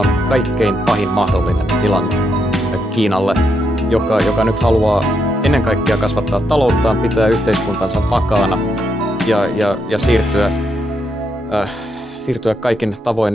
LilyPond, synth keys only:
\new Staff \with { instrumentName = "Synth keys" } { \time 4/4 \key cis \minor \tempo 4 = 72 <b dis' fis' gis'>4. r8 <b dis' fis' gis'>8 <ais b dis' fis' gis'>4 r8 | <b dis' e' gis'>4. r8 <b dis' e' gis'>8 <b dis' e' gis'>4 r8 | <cis' e' fis' gis' a'>4. r8 <cis' e' fis' a'>8 <cis' e' fis' a'>4 r8 | <b cis' e' gis'>1 | }